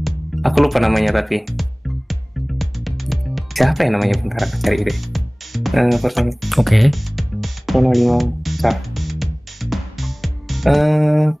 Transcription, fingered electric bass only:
0.00 0.29 D#2 medium
0.33 0.44 D#2 medium
0.46 0.56 D#2 medium
0.71 0.81 A#1 medium
0.83 1.19 D#2 medium
1.48 1.58 A#1 medium
1.85 1.96 C2 medium
2.36 2.47 C2 medium
2.49 2.59 C2 medium
2.75 2.85 A#1 medium
2.87 3.22 C2 medium
3.25 3.35 C3 medium
3.51 muted fingered electric bass stroke soft
3.63 3.74 C2 medium
4.02 4.36 A#2 medium
4.39 4.50 A#1 medium
4.53 4.63 A#1 loud
4.79 4.88 G#1 medium
4.90 5.25 A#1 medium
5.55 5.64 A#2 medium
5.92 6.03 G#1 medium
6.42 6.54 G#1 medium
6.56 6.66 G#1 loud
6.81 6.91 F1 medium
6.93 7.29 G#1 medium
7.32 7.42 G#2 medium
7.57 muted fingered electric bass stroke soft
7.69 7.81 G#1 loud
8.08 8.42 D#2 medium
8.46 8.57 D#2 medium
8.59 8.69 D#2 loud
8.85 8.95 A#1 medium
8.97 9.32 D#2 medium
9.61 9.71 A#1 medium
9.98 10.09 C2 medium
10.49 10.61 C2 medium
10.63 10.73 C2 loud

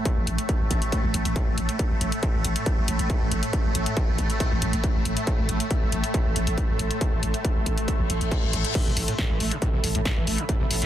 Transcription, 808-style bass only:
0.17 0.27 A1 medium
0.27 0.38 A1 loud
0.60 0.70 A1 medium
0.71 0.82 A1 loud
1.04 1.14 A1 medium
1.14 1.25 A1 loud
1.25 1.36 A1 medium
1.47 1.57 A1 medium
1.58 1.69 A1 loud
1.91 2.01 A1 medium
2.01 2.12 A1 loud
2.34 2.44 A1 medium
2.45 2.56 A1 loud
2.78 2.87 A1 medium
2.88 2.99 A1 loud
2.99 3.10 A1 medium
3.21 3.31 A1 medium
3.32 3.43 A1 loud
3.65 3.74 A1 medium
3.75 3.86 A1 loud
4.08 4.18 A1 medium
4.18 4.30 A1 loud
4.52 4.61 A1 medium
4.62 4.73 A1 loud
4.73 4.84 A1 medium
4.95 5.05 A1 medium
5.05 5.17 A1 loud
5.39 5.48 A1 medium
5.49 5.60 A1 loud
5.82 5.92 A1 medium
5.92 6.03 A1 loud
6.25 6.35 A1 medium
6.36 6.47 A1 loud
6.47 6.57 A1 medium
6.69 6.79 A1 medium
6.79 6.90 A1 loud
7.12 7.22 A1 medium
7.23 7.34 A1 loud
7.56 7.66 A1 medium
7.66 7.77 A1 loud
7.99 8.09 A1 medium
8.10 8.20 A1 loud
8.21 8.31 A1 medium
8.43 8.53 A1 medium
8.53 8.64 A1 loud
8.86 8.96 A1 medium
8.97 9.08 A1 loud
9.30 9.40 A1 medium
9.40 9.51 A1 loud
9.73 9.83 A1 medium
9.84 9.94 A1 loud
9.95 10.05 A1 medium
10.17 10.27 A1 medium
10.27 10.38 A1 loud
10.60 10.70 A1 medium
10.71 10.82 A1 loud

